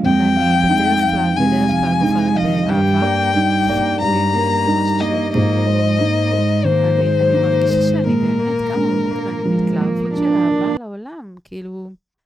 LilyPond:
<<
  \new Staff \with { instrumentName = "Violin" } { \time 4/4 \key f \dorian \tempo 4 = 90 g''2 aes''4. ees''8 | g''2 bes''4. ees''8 | ees''2 c''2 | bes'2. r4 | }
  \new Staff \with { instrumentName = "Felt piano" } { \time 4/4 \key f \dorian f,8 f''8 ees'8 f''8 c8 f''8 ees'8 f''8 | g,8 d''8 ees'8 d''8 g,8 bes'8 ees'8 ees''8 | aes,8 c''8 ees'8 c''8 ees8 c''8 ees'8 c''8 | bes,8 bes'8 d'8 bes'8 f8 bes'8 d'8 bes'8 | }
  \new Staff \with { instrumentName = "Cello" } { \clef bass \time 4/4 \key f \dorian aes8 f8 aes8 f8 aes8 f8 aes8 f8 | g8 bes8 g8 bes8 g8 bes8 g8 bes8 | bes8 aes8 bes8 aes8 bes8 aes8 bes8 aes8 | aes8 bes8 aes8 bes8 aes8 bes8 d'4 | }
>>